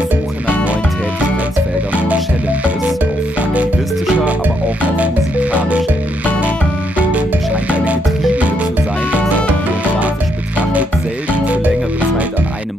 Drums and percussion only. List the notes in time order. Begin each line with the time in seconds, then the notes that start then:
0.11 bombo low, cowbell, long guiro
0.48 bombo rim, high conga, short guiro
0.66 short guiro
0.84 bombo low, bombo rim, cowbell, low conga, long guiro
1.20 bombo rim, high conga, low conga, low timbale, short guiro
1.39 short guiro
1.56 bombo low, cowbell, long guiro
1.92 bombo rim, high conga, short guiro
2.10 short guiro
2.29 bombo low, cowbell, low conga, long guiro
2.64 bombo low, bombo rim, high conga, short guiro
2.82 short guiro
3.01 bombo low, cowbell, long guiro
3.37 bombo rim, high conga, short guiro
3.55 short guiro
3.73 bombo low, cowbell, low conga, long guiro
4.09 bombo rim, high conga, low conga, short guiro
4.27 short guiro
4.44 bombo low, cowbell, low conga, long guiro
4.80 bombo rim, high conga, short guiro
4.98 short guiro
5.16 bombo low, cowbell, low conga, long guiro
5.53 bombo rim, high conga, short guiro
5.71 short guiro
5.88 bombo low, cowbell, long guiro
6.24 bombo rim, high conga, short guiro
6.42 short guiro
6.60 bombo low, bombo rim, cowbell, low conga, long guiro
6.97 bombo low, bombo rim, high conga, short guiro
7.14 short guiro
7.33 bombo low, cowbell, low conga, long guiro
7.51 high conga
7.69 bombo rim, high conga, short guiro
7.87 short guiro
8.05 bombo low, bombo rim, cowbell, low conga, long guiro
8.41 bombo low, bombo rim, high conga, low timbale, short guiro
8.59 short guiro
8.77 bombo low, cowbell, low conga, long guiro
9.12 bombo rim, high conga, high timbale, short guiro
9.31 high timbale, short guiro
9.47 bombo low, bombo rim, cowbell, low conga, high timbale, long guiro
9.67 low timbale
9.84 bombo rim, high conga, low timbale, short guiro
10.01 low timbale, short guiro
10.19 bombo low, cowbell, low conga, long guiro
10.56 bombo rim, high conga, short guiro
10.74 short guiro
10.92 bombo low, bombo rim, cowbell, low conga, long guiro
11.28 bombo rim, high conga, low conga, short guiro
11.47 short guiro
11.64 bombo low, cowbell, long guiro
12.01 bombo rim, high conga, short guiro
12.20 short guiro
12.37 bombo low, cowbell, low conga, long guiro